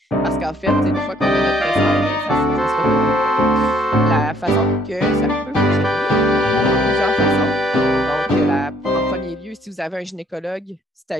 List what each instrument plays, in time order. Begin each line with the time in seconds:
0.11 grand piano C2 C3 D3 G3 C4 D#4
0.66 grand piano G1 G2 D3 G3 C4 D#4, violin C4, bandoneon C5
0.94 violin D4, bandoneon D5
1.20 grand piano C2 C3 D3 G3 C4 D#4, violin G4, bandoneon D5 D#5 G5
1.60 violin F4, bandoneon D5 F5
1.75 grand piano G1 G2 D3 G3 C4 D#4
2.01 violin D#4, bandoneon D#5
2.29 grand piano D2 D3 A3 C4 F#4, violin D4, bandoneon F#4 A4 D5
2.49 violin D4, bandoneon D5
2.57 violin C4, bandoneon F#4 A4 C5
2.83 grand piano A1 A2 D3 A3 C4 F#4
3.38 grand piano D2 D3 A3 C4 F#4
3.92 grand piano A1 A2 D3 A3 C4 F#4
4.47 grand piano G1 G2 D3 G3 B3 G4, string section B3 D4 G4
5.01 grand piano D2 D3 G3 B3 G4, string section B3 D4 G4, violin B3, bandoneon B4
5.29 violin D4, bandoneon D5
5.55 grand piano G1 G2 D3 G3 B3 G4, string section B3 D4 G4, violin G4, bandoneon B4 D5 G5
5.69 violin F4, bandoneon F5
5.82 violin G4, bandoneon B4 D5 G5
6.09 grand piano D2 D3 G3 B3 G4, string section B3 D4 G4
6.43 grand piano A1
6.51 grand piano A#1
6.56 grand piano B1
6.63 grand piano C2 C3 D#3 G3 C4 G4, string section C4 D#4 G4
7.18 grand piano G1 G2 D#3 G3 C4 G4, string section C4 D#4 G4
7.73 grand piano C2 C3 D#3 G3 C4 G4, string section C4 D#4 G4
8.29 grand piano G1 G2 D3 G3 B3 F4, string section B3 F4 G4
8.84 grand piano C2 G3 C4 D#4, string section C4 D#4 G4, violin C5, bandoneon C6